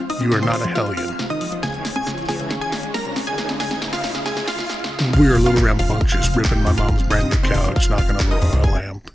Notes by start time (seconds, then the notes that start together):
Already playing: G#3 C4 F4 C5, riser
0.10 D#4 D#5 D#6, open hi-hat
0.21 C4, closed hi-hat, high conga
0.32 C3, snare, closed hi-hat
0.42 D#3 C4 C5 C6, closed hi-hat
0.53 F4, open hi-hat
0.64 F3, closed hi-hat
0.75 F4 F5 F6, snare, closed hi-hat
0.86 F4, closed hi-hat
0.97 C4 F4 F5 F6, open hi-hat
1.08 closed hi-hat
1.19 C3, snare, closed hi-hat
1.30 D#3 D#4 D#5 D#6, closed hi-hat
1.41 F3, open hi-hat
1.52 F3, closed hi-hat
1.63 C#3 G#3 C#4 G#4 C#5 G#5 G#6, snare, closed hi-hat
1.74 closed hi-hat
1.85 snare, open hi-hat
1.96 G#3 G#4 G#5 G#6, closed hi-hat, high conga
2.07 C#3, snare, closed hi-hat
2.18 closed hi-hat
2.29 C#3 G#4 G#5 G#6, snare, open hi-hat
2.39 C#3, closed hi-hat
2.50 C#3, snare, closed hi-hat
2.61 G#4 G#5 G#6, closed hi-hat
2.72 C#3, snare, open hi-hat
2.83 G#3, closed hi-hat
2.94 G3 A#4 A#5 A#6, snare, open hi-hat
3.05 C3, closed hi-hat
3.16 C#4, snare, open hi-hat, high conga
3.27 C#3 G#4 G#5 G#6, closed hi-hat
3.38 C#3 D#5, snare, closed hi-hat
3.49 C#3, snare, closed hi-hat, high conga
3.60 G#4 G#5 G#6, snare, open hi-hat
3.71 G#3, snare, closed hi-hat, high conga
3.82 G#2, snare, closed hi-hat
3.93 C3 F4 F5 F6, snare, open hi-hat
4.04 C#4, snare, open hi-hat
4.15 C#3, snare, closed hi-hat
4.26 G#4 G#5 G#6, snare, closed hi-hat
4.37 C#4, snare, closed hi-hat
4.48 G#3 F4 F5 F6, snare, open hi-hat
4.59 snare, closed hi-hat
4.70 snare
4.84 snare
4.99 snare
5.13 C3 F3 G#3 F4 F5 F6, kick, closed hi-hat, crash, impact, shaker
5.24 closed hi-hat, high conga
5.35 F1, open hi-hat, shaker
5.46 C4 F4 F5 F6, closed hi-hat, high conga, shaker
5.57 F3, kick, clap, closed hi-hat, shaker
5.68 closed hi-hat
5.79 F1 F3 F4 F5 F6, open hi-hat, shaker
5.90 F3, closed hi-hat, shaker
6.01 F3, kick, closed hi-hat, shaker
6.12 F4 F5 F6, closed hi-hat
6.23 F1 F3, open hi-hat, shaker
6.34 C4, closed hi-hat, shaker
6.45 A#3 G4 G5 G6, kick, clap, closed hi-hat, shaker
6.56 D#3, closed hi-hat
6.67 F2 F4, open hi-hat, high conga, shaker
6.78 F1 F3 F4 F5 F6, closed hi-hat, shaker
6.89 F3, kick, closed hi-hat, shaker
7.00 F3, closed hi-hat, high conga
7.10 F1 D#4 D#5 D#6, open hi-hat, shaker
7.21 C4, closed hi-hat, high conga, shaker
7.32 C3, kick, clap, closed hi-hat, shaker
7.43 D#3 C4 C5 C6, closed hi-hat
7.54 F1 F4, open hi-hat, shaker
7.65 F3, closed hi-hat, shaker
7.76 F4 F5 F6, kick, closed hi-hat, shaker
7.87 F4, closed hi-hat
7.98 F1 C4 F4 F5 F6, kick, open hi-hat, shaker
8.09 closed hi-hat, shaker
8.20 C3, kick, clap, closed hi-hat, shaker
8.31 D#3 D#4 D#5 D#6, closed hi-hat
8.42 F2 F3, open hi-hat, shaker
8.53 C#2 F3, closed hi-hat, shaker
8.64 C#3 F3 G#3 G#4 G#5 G#6, kick, closed hi-hat, shaker
8.75 closed hi-hat, high conga